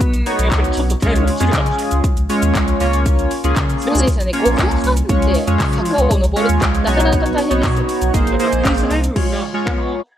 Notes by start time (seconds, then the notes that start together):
0.01 kick, closed hi-hat, shaker
0.14 B1, closed hi-hat, shaker
0.26 B3 D#4 F#4 C#5, open hi-hat, shaker
0.39 B1, closed hi-hat, shaker
0.52 C#2, kick, clap, closed hi-hat, shaker
0.64 closed hi-hat, shaker
0.77 B1, open hi-hat, shaker
0.90 closed hi-hat, shaker
1.02 C#2 G#3 C#4 F4 C#5, kick, closed hi-hat, shaker
1.15 closed hi-hat, shaker
1.28 open hi-hat, shaker
1.40 F2 G#3 C#4 F4 G#4, closed hi-hat, shaker
1.53 C#3, kick, clap, closed hi-hat, shaker
1.66 closed hi-hat, shaker
1.79 open hi-hat, shaker
1.91 C#2, closed hi-hat, shaker
2.04 kick, closed hi-hat, shaker
2.17 C#2, closed hi-hat, shaker
2.29 G#3 C#4 F4 C#5, open hi-hat, shaker
2.42 D#2, closed hi-hat, shaker
2.55 C#2, kick, clap, closed hi-hat, shaker
2.68 closed hi-hat, shaker
2.80 C#2 A#3 C#4 F4 C#5, open hi-hat, shaker
2.93 closed hi-hat, shaker
3.06 kick, closed hi-hat, shaker
3.19 closed hi-hat, shaker
3.31 open hi-hat, shaker
3.44 C#2 A#3 C#4 F4 G#4, closed hi-hat, shaker
3.56 C#3, kick, clap, closed hi-hat, shaker
3.70 closed hi-hat, shaker
3.82 open hi-hat, shaker
3.95 C#2, closed hi-hat, shaker
4.07 kick, closed hi-hat, shaker
4.20 A#1, closed hi-hat, shaker
4.33 A#3 C#4 F4 C#5, open hi-hat, shaker
4.46 A#1, closed hi-hat, shaker
4.58 C#2, kick, clap, closed hi-hat, shaker
4.71 closed hi-hat, shaker
4.84 C2, open hi-hat, shaker
4.97 closed hi-hat, shaker
5.09 C#2 G#3 C#4 F4 C#5, kick, closed hi-hat, shaker
5.22 closed hi-hat, shaker
5.35 open hi-hat, shaker
5.47 F2 G#3 C#4 F4 C#5, closed hi-hat, shaker
5.60 C#3, kick, clap, closed hi-hat, shaker
5.73 closed hi-hat, shaker
5.85 open hi-hat, shaker
5.98 C#2, closed hi-hat, shaker
6.11 kick, closed hi-hat, shaker
6.24 C#2, closed hi-hat, shaker
6.36 G#3 C#4 F4 C#5, open hi-hat, shaker
6.49 D#2, closed hi-hat, shaker
6.62 C#2, kick, clap, closed hi-hat, shaker
6.75 closed hi-hat, shaker
6.87 B1 B3 D#4 F#4 C#5, open hi-hat, shaker
7.00 closed hi-hat, shaker
7.13 kick, closed hi-hat, shaker
7.26 closed hi-hat, shaker
7.38 open hi-hat, shaker
7.50 B1 B3 D#4 F#4 C#5, closed hi-hat, shaker
7.63 B2, kick, clap, closed hi-hat, shaker
7.76 closed hi-hat, shaker
7.89 open hi-hat, shaker
8.02 B1, closed hi-hat, shaker
8.14 G#1 A#3 D#4 G#4 C5, kick, closed hi-hat, shaker
8.27 G#1, closed hi-hat, shaker
8.39 A#3 D#4 G#4 C5, open hi-hat, shaker
8.53 A#1, closed hi-hat, shaker
8.65 G#1, kick, clap, closed hi-hat, shaker
8.78 closed hi-hat, shaker
8.91 C2, open hi-hat, shaker
9.04 closed hi-hat, shaker
9.16 G#3 F4 C#5, kick, crash
9.54 G#3 F4 C#5
9.67 finger snap, kick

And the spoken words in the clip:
やっぱりちょっとタイム落ちるかもしれない。そうですよね。5分 半で坂を登るってなかなか大変ですよね。うん、だからペース配分が他の